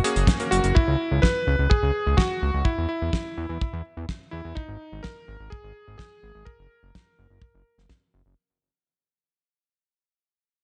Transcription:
0.04 electric grand piano A#3 C#4 F#4 G#4, closed hi-hat
0.16 analog synth bass F#1, closed hi-hat
0.27 kick, snare, closed hi-hat
0.40 electric grand piano A#3 C#4 F#4 A#4, closed hi-hat
0.51 analog synth bass F#1, electric grand piano F#4, closed hi-hat
0.64 analog synth bass F#1, closed hi-hat
0.75 electric grand piano E4, kick
0.88 analog synth bass C#2
1.12 analog synth bass C#2
1.22 electric grand piano B4, kick, snare
1.47 analog synth bass C#2
1.59 analog synth bass C#2
1.70 electric grand piano G#4, kick
1.83 analog synth bass C#2
2.07 analog synth bass C#2
2.17 electric grand piano F#4, kick, snare
2.42 analog synth bass C#2
2.54 analog synth bass C#2
2.65 electric grand piano E4, kick
2.78 analog synth bass E2
2.89 electric grand piano E4
3.02 analog synth bass E2
3.13 kick, snare
3.38 analog synth bass E2
3.49 analog synth bass E2
3.61 kick
3.73 analog synth bass E2
3.97 analog synth bass E2
4.09 kick, snare
4.31 analog synth bass E2, electric grand piano E4
4.45 analog synth bass E2
4.55 electric grand piano D#4, kick
4.68 analog synth bass G#1
4.92 analog synth bass G#1
5.03 electric grand piano A#4, kick, snare
5.28 analog synth bass G#1
5.40 analog synth bass G#1
5.50 electric grand piano G#4, kick
5.64 analog synth bass G#1
5.88 analog synth bass G#1
5.98 electric grand piano G#4, kick, snare
6.23 analog synth bass G#1
6.35 analog synth bass G#1
6.45 electric grand piano A#4, kick
6.59 analog synth bass F#1
6.83 analog synth bass F#1
6.95 kick, snare
7.19 analog synth bass F#1
7.31 analog synth bass F#1
7.42 kick
7.54 analog synth bass F#1
7.78 analog synth bass F#1, snare
7.90 kick, snare
8.14 analog synth bass F#1
8.26 analog synth bass F#1

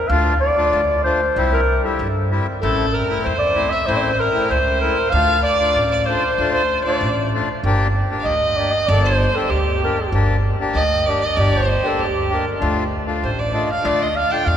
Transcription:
0.08 upright bass D2, accordion A3 D4 F4, clarinet F5
0.40 clarinet D5
0.57 accordion A3 D4 F4
0.73 upright bass D2
1.04 accordion A3 D4 F4, clarinet C5
1.36 upright bass C2, accordion G3 C4 E4
1.53 clarinet A#4
1.84 accordion G3 C4 E4, clarinet A4
1.99 upright bass G2
2.31 accordion G3 C4 E4
2.61 upright bass A1, accordion A3 C4 E4, clarinet A4, violin A4
2.93 clarinet A#4, violin A#4
3.09 accordion A3 C4 E4
3.23 upright bass E2, clarinet C5, violin C5
3.38 clarinet D5
3.55 accordion A3 C4 E4
3.70 clarinet E5, violin E5
3.86 upright bass A1, accordion A3 C4 E4, clarinet C5, violin C5
3.96 clarinet D5
4.01 clarinet C5
4.13 violin C5
4.20 clarinet A#4, violin A#4
4.34 accordion A3 C4 E4
4.50 upright bass C#2, clarinet C5, violin C5
4.80 accordion A3 C4 E4, clarinet A#4
5.10 upright bass D2, accordion A3 D4, clarinet F5, violin F5
5.14 accordion F4
5.43 clarinet D5, violin D5
5.60 accordion A3 D4 F4
5.76 upright bass A1
5.91 violin D5
6.05 accordion A3 D4 F4, violin C5, clarinet C5
6.38 upright bass D2, accordion A3 D4 F4
6.52 clarinet C5, violin C5
6.83 accordion A3 D4 F4, clarinet D5, violin D5
7.01 upright bass A1
7.34 accordion A3 D4 F4
7.64 upright bass G1, accordion A#3 D4 G4
8.11 accordion A#3 D4 G4
8.20 violin F5
8.24 upright bass D2, clarinet D#5, violin D#5
8.56 accordion A#3 D4 G4, clarinet D5
8.71 clarinet D#5
8.87 upright bass G1, accordion A#3 A4, clarinet D5, violin D5
8.91 accordion D4
9.03 clarinet C5, violin C5
9.35 accordion A#3 D4 G4, clarinet A4
9.50 upright bass D2, violin G4, clarinet G4
9.83 accordion A#3 D4 G4, clarinet A#4
10.12 upright bass G1, accordion A#3 D4 G4
10.60 accordion A#3 D4 G4
10.74 upright bass D2, violin D#5, clarinet D#5
11.06 accordion A#3 D4 G4, violin D5, clarinet D5
11.20 violin D#5
11.25 clarinet D#5
11.36 upright bass G1, accordion A#3 D4 G4, violin D5
11.41 clarinet D5
11.52 violin C5
11.56 clarinet C5
11.83 accordion A#3 D4 G4, clarinet A4
11.99 upright bass D2, violin G4
12.04 clarinet G4
12.30 accordion A#3 D4 G4
12.34 clarinet A#4
12.60 upright bass D2, accordion A3 D4 F4
13.07 accordion A3 D4 F4
13.23 upright bass A1, clarinet C5, violin C5
13.39 violin D5, clarinet D5
13.52 accordion A3 D4 F4, clarinet D#5
13.71 clarinet F5, violin F5
13.83 upright bass D2, accordion A3 D4 F4, clarinet D5
13.87 violin D5
14.02 violin D#5, clarinet D#5
14.16 clarinet F5, violin F5
14.29 accordion A3 D4 F4, violin G5 A5, clarinet G5
14.45 upright bass E2, clarinet F5, violin F5

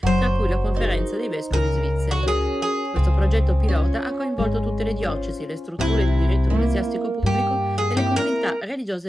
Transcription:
0.03 upright bass F#1, nylon-string guitar F#3, twelve-string acoustic guitar F#4, bouzouki C5
0.76 twelve-string acoustic guitar D#4, nylon-string guitar F#4 G#4
0.81 nylon-string guitar A#4
1.51 upright bass C#2, nylon-string guitar C#3, bouzouki A#4
2.11 bouzouki F#4
2.23 twelve-string acoustic guitar C#4, nylon-string guitar F#4 G#4 A#4
2.28 bouzouki G#4
2.62 bouzouki G#4
2.95 upright bass C#2, nylon-string guitar C#3, twelve-string acoustic guitar C4
3.68 twelve-string acoustic guitar C#4, nylon-string guitar C#4 F4 C5
4.38 upright bass G#1, nylon-string guitar G#3
5.08 nylon-string guitar C#4 F4 C5
5.79 upright bass C2, nylon-string guitar C3, twelve-string acoustic guitar C4, bouzouki E4
6.50 nylon-string guitar A#3 C4 E4, twelve-string acoustic guitar A#3
7.22 upright bass G2, nylon-string guitar G3, bouzouki G4
7.78 bouzouki G#4
7.94 twelve-string acoustic guitar G#3, nylon-string guitar A#3 C4 E4, bouzouki G4
8.16 bouzouki A#4

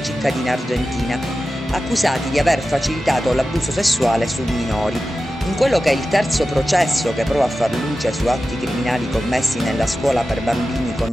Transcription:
Already playing: distorted electric guitar D3 A3 D4, lead electric guitar D5
0.07 picked electric bass A2, overdriven electric guitar D3 A3 D4, crash
0.29 picked electric bass D2, overdriven electric guitar D3 A3 D4, snare, crash
0.53 picked electric bass C3, overdriven electric guitar D3 A3 D4, crash
0.76 picked electric bass C2, overdriven electric guitar C3 G3 C4, lead electric guitar G5, kick, crash
0.99 overdriven electric guitar C3 G3 C4, kick, crash
1.22 picked electric bass C2, overdriven electric guitar C3 G3 C4, snare, crash
1.46 picked electric bass C2, overdriven electric guitar C3 G3 C4, lead electric guitar E5, crash
1.69 picked electric bass C2, overdriven electric guitar C3 G3 C4, kick, crash
1.92 picked electric bass G2, overdriven electric guitar C3 G3 C4, crash
2.15 picked electric bass C2, overdriven electric guitar C3 G3 C4, snare, crash
2.38 picked electric bass A1, overdriven electric guitar A2 E3 A3, lead electric guitar C5, kick, crash
2.62 picked electric bass A1, overdriven electric guitar A2 E3 A3, lead electric guitar D5, crash
2.86 overdriven electric guitar A2 E3 A3, lead electric guitar C5, kick, crash
3.09 picked electric bass A1, overdriven electric guitar A2 E3 A3, snare, crash
3.32 picked electric bass A1, overdriven electric guitar A2 E3 A3, kick, crash
3.56 picked electric bass A1, overdriven electric guitar A2 E3 A3, kick, crash
3.78 picked electric bass E2, overdriven electric guitar A2 E3 A3, crash
4.01 picked electric bass A1, overdriven electric guitar A2 E3 A3, snare, crash
4.25 picked electric bass F#1, overdriven electric guitar A2 E3 A3, crash
4.48 picked electric bass E1, overdriven electric guitar E2 B2 E3, analog synth pad E3 F#3 B3, lead electric guitar E5, kick, crash
4.71 overdriven electric guitar E2 B2 E3, lead electric guitar E5, kick, crash
4.94 picked electric bass E1, overdriven electric guitar E2 B2 E3, snare, crash
5.18 picked electric bass E1, overdriven electric guitar E2 B2 E3, lead electric guitar G5, crash
5.41 picked electric bass E1, overdriven electric guitar E2 B2 E3, kick, crash
5.64 picked electric bass B1, overdriven electric guitar E2 B2 E3, lead electric guitar G5, crash
5.87 picked electric bass E1, overdriven electric guitar E2 B2 E3, snare, crash
6.10 picked electric bass D2, overdriven electric guitar E2 B2 E3, lead electric guitar E5, crash
6.33 picked electric bass D2, overdriven electric guitar D3 A3 D4, analog synth pad D4 A4 E5, lead electric guitar F#5, kick, crash
6.56 overdriven electric guitar D3 A3 D4, lead electric guitar F#5, kick, crash
6.80 picked electric bass D2, overdriven electric guitar D3 A3 D4, snare, crash
7.03 picked electric bass D2, overdriven electric guitar D3 A3 D4, lead electric guitar E5, crash
7.26 picked electric bass D2, overdriven electric guitar D3 A3 D4, lead electric guitar D5, kick, crash
7.50 picked electric bass A2, overdriven electric guitar D3 A3 D4, lead electric guitar D5, crash
7.73 picked electric bass D2, overdriven electric guitar D3 A3 D4, lead electric guitar A4, snare, crash
7.96 picked electric bass D2, overdriven electric guitar D3 A3 D4, crash
8.19 picked electric bass C2, overdriven electric guitar C3 G3 C4, analog synth pad C4 G4 D5, lead electric guitar B4, kick, crash
8.42 overdriven electric guitar C3 G3 C4, lead electric guitar B4, kick, crash
8.65 picked electric bass C2, overdriven electric guitar C3 G3 C4, snare, crash
8.89 picked electric bass C2, overdriven electric guitar C3 G3 C4, crash
9.13 picked electric bass C2, overdriven electric guitar C3 G3 C4, lead electric guitar C5, kick, crash
9.36 picked electric bass G2, overdriven electric guitar C3 G3 C4, crash
9.59 picked electric bass C2, overdriven electric guitar C3 G3 C4, lead electric guitar D5, snare, crash
9.82 picked electric bass E1, overdriven electric guitar E2 B2 E3, analog synth pad E3 B3 F#4, lead electric guitar E5, kick, crash
10.06 picked electric bass E1, overdriven electric guitar E2 B2 E3, crash
10.29 overdriven electric guitar E2 B2 E3, kick, crash
10.52 picked electric bass E1, overdriven electric guitar E2 B2 E3, snare, crash
10.75 picked electric bass E1, overdriven electric guitar E2 B2 E3, kick, crash
10.99 picked electric bass E1, overdriven electric guitar E2 B2 E3, kick, snare

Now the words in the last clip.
cittadina argentina accusati di aver facilitato l'abuso sessuale su minori. In quello che è il terzo processo che prova a far luce su atti criminali commessi nella scuola per bambini con